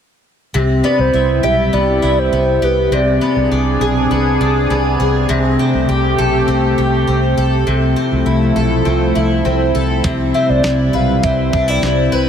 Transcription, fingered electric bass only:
0.55 0.81 C2 medium
0.99 1.12 C2 medium
1.14 1.40 C2 loud
1.44 1.70 B1 medium
1.74 1.99 C2 medium
2.03 2.29 C2 medium
2.33 2.59 C2 loud
2.62 2.88 C2 medium
2.91 3.18 C2 medium
3.36 3.49 C2 medium
3.51 3.77 C2 medium
3.81 4.07 B1 medium
4.11 4.37 C2 medium
4.41 4.67 C2 medium
4.70 4.96 C2 medium
5.00 5.26 C2 medium
5.29 5.55 C2 medium
5.74 5.87 C2 medium
5.89 6.15 C2 medium
6.19 6.45 B1 medium
6.48 6.74 C2 loud
6.78 7.04 C2 medium
7.08 7.34 C2 medium
7.38 7.64 C2 medium
7.67 7.93 C2 medium
8.12 8.25 C2 medium
8.26 8.53 C2 loud
8.56 8.82 B1 medium
8.86 9.12 C2 medium
9.16 9.42 C2 medium
9.46 9.72 C2 loud
9.75 10.01 C2 medium
10.04 10.31 C2 medium
10.49 10.62 C2 medium
10.94 11.20 B1 medium
11.24 11.50 C2 medium
11.54 11.80 C2 medium
11.82 12.09 C2 medium
12.12 12.29 C2 medium

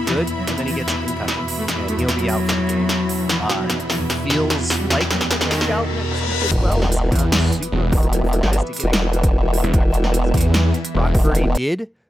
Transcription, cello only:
0.07 0.16 E3 loud
0.17 0.26 E2 medium
0.27 0.36 E2 medium
0.38 0.46 F#3 medium
0.48 0.56 E2 medium
0.58 0.66 E2 medium
0.68 0.76 E3 medium
0.78 0.86 E2 medium
0.88 0.96 E2 medium
1.08 1.17 E2 medium
1.18 1.27 E2 medium
1.38 1.47 E2 medium
1.48 1.57 E2 medium
1.58 1.67 A3 medium
1.68 1.77 E2 medium
1.78 1.87 E2 medium
1.88 1.97 A3 loud
1.98 2.07 E2 medium
2.08 2.17 E2 medium
2.19 3.21 F#3 loud
3.29 3.38 E3 loud
3.40 3.48 E2 medium
3.50 3.58 E2 medium
3.60 3.68 F#3 medium
3.70 3.78 E2 medium
3.80 3.88 E2 medium
3.90 3.99 E3 medium
4.00 4.08 E2 medium
4.10 4.19 E2 medium
4.30 4.39 E2 medium
4.40 4.49 E2 medium
4.60 4.69 E2 medium
4.70 4.79 E2 medium
4.80 4.89 G3 medium
4.90 4.99 E2 medium
5.01 5.09 E2 medium
5.11 5.19 F#3 loud
5.21 5.29 E2 medium
5.31 5.40 E2 medium
5.41 5.71 D#3 loud

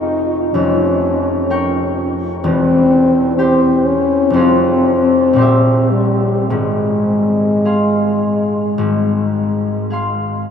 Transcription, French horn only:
0.00 0.56 D#4 medium
0.54 1.97 C#4 medium
2.44 3.34 C4 medium
3.37 3.87 C4 medium
3.85 4.36 C#4 medium
4.34 5.92 C4 medium
5.90 6.49 G3 medium
6.49 9.86 G#3 medium

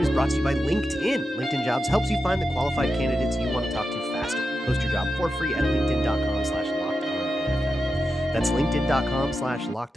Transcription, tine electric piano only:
0.00 2.75 C#4 medium
0.00 2.76 D#4 soft
0.00 2.77 F4 medium
0.00 2.78 G#4 soft
0.06 2.78 C#5 medium
2.76 5.53 A#3 medium
2.76 5.54 D4 soft
2.76 5.55 F4 medium
2.81 5.56 A4 soft
2.81 5.57 C5 medium
5.56 8.33 C#4 medium
5.56 8.34 D#4 soft
5.56 5.66 E4 soft
5.62 8.36 G#4 soft
5.62 8.36 C5 medium
5.66 8.38 F4 medium
8.35 9.74 A#3 medium
8.35 9.74 D4 medium
8.39 9.74 F4 medium
8.39 9.74 C5 medium
8.39 9.74 A5 medium

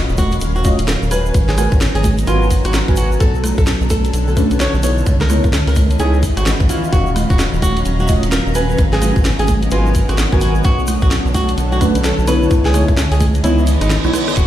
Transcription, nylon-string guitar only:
0.18 0.35 F#4 medium
0.56 0.68 F#4 medium
0.88 1.00 A#4 medium
1.11 1.28 B4 medium
1.49 1.67 G#4 medium
1.95 2.08 G#4 medium
2.27 2.44 F4 loud
2.65 2.77 F#4 loud
2.97 3.09 F#4 medium
3.20 3.37 A4 loud
3.58 3.70 A4 medium
3.90 4.07 A4 loud
4.28 4.40 A4 medium
4.60 4.72 C#5 medium
4.83 5.00 C#5 medium
5.21 5.39 A#4 medium
5.68 5.80 A#4 medium
6.00 6.16 G#4 medium
6.37 6.49 F#4 medium
6.69 6.81 E4 medium
6.93 7.09 F#4 medium
7.30 7.43 F#4 medium
7.62 7.79 F#4 loud
8.00 8.12 F#4 medium
8.32 8.44 A#4 medium
8.55 8.72 B4 medium
8.93 9.11 G#4 loud
9.39 9.52 G#4 medium
9.72 9.88 F4 loud
10.09 10.22 F#4 loud
10.41 10.53 F#4 medium
10.65 10.81 F#4 loud
11.02 11.15 F#4 medium
11.34 11.51 F#4 medium
11.72 11.85 F#4 medium
12.04 12.16 A4 medium
12.28 12.44 B4 medium
12.65 12.84 G#4 loud
13.12 13.24 G#4 medium
13.44 13.60 E4 loud
13.81 13.94 D#4 medium
14.13 14.25 B3 medium
14.37 14.47 F#4 loud

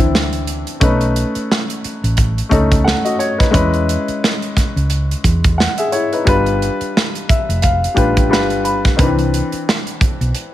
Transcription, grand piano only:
0.00 0.83 E3 medium
0.00 0.83 C4 medium
0.00 0.83 D4 medium
0.00 0.70 E4 medium
0.00 0.83 B4 medium
0.80 1.99 A3 medium
0.80 2.00 C#4 medium
0.80 2.00 D#4 medium
0.80 2.01 B4 medium
2.49 3.40 A3 medium
2.49 3.41 C#4 medium
2.49 2.86 D#4 medium
2.49 2.83 A4 medium
2.84 3.04 A4 soft
2.84 3.04 F#5 medium
3.04 3.19 F#4 soft
3.04 3.19 D#5 medium
3.19 3.38 C#5 medium
3.38 3.72 D#4 soft
3.38 3.53 B4 soft
3.51 4.71 G#3 medium
3.51 4.71 C#4 medium
3.51 4.72 E4 medium
3.51 4.72 B4 medium
5.58 5.77 F#5 medium
5.78 5.92 G#4 soft
5.78 5.92 E5 medium
5.92 6.11 E4 medium
5.92 6.11 C#5 medium
6.13 6.45 D#4 soft
6.13 6.27 B4 soft
6.25 7.44 G3 medium
6.25 7.45 D4 medium
6.25 7.45 F4 medium
6.25 7.46 B4 medium
7.29 7.61 E5 medium
7.62 7.94 F5 medium
7.94 8.28 G3 medium
7.94 8.29 D4 medium
7.94 8.30 F4 medium
7.94 8.31 B4 medium
7.94 8.28 G5 soft
8.29 8.90 G3 medium
8.29 8.90 D4 medium
8.29 8.91 F4 medium
8.29 8.91 B4 medium
8.29 8.62 B5 medium
8.64 8.96 B5 medium
8.96 9.05 D#3 medium
8.96 10.16 C4 medium
8.96 10.17 D4 medium
8.96 10.17 B4 medium
9.03 10.19 E3 medium

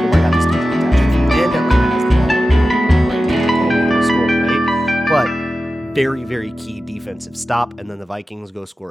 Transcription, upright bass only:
0.13 0.55 E2 medium
0.72 muted upright bass stroke medium
0.91 1.33 B1 medium
1.51 muted upright bass stroke medium
1.71 1.85 B1 medium
1.90 muted upright bass stroke medium
2.10 2.27 B1 medium
2.49 2.66 C#2 medium
2.89 3.06 D#2 medium
3.09 muted upright bass stroke medium
3.28 7.82 E2 medium

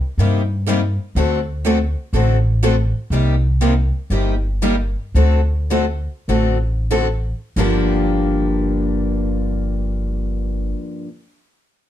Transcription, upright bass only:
0.18 0.96 G2 medium
1.15 1.94 D2 medium
2.13 2.91 A1 medium
3.10 3.90 C2 medium
4.10 4.93 G1 medium
5.14 6.06 D2 medium
6.28 7.31 A1 medium
7.56 10.72 G1 medium

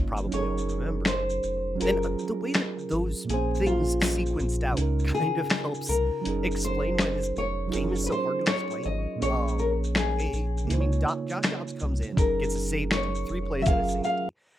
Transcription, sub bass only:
0.00 0.30 G1 medium
0.33 1.40 F#1 loud
1.44 1.78 F1 medium
1.81 2.16 F#1 loud
2.92 3.14 G#1 medium
3.29 4.36 A#1 medium
4.40 4.75 A#1 medium
4.78 5.12 C#2 loud
5.89 6.10 C2 medium
6.26 7.33 F#1 loud
7.37 7.71 F1 medium
7.74 8.08 F#1 loud
8.85 9.07 G#1 loud
9.22 10.29 A#1 medium
10.33 10.67 A#1 medium
10.70 11.05 C#2 loud
11.82 12.03 C2 medium
12.18 13.25 F#1 loud
13.30 13.64 F1 medium
13.67 14.01 F#1 loud

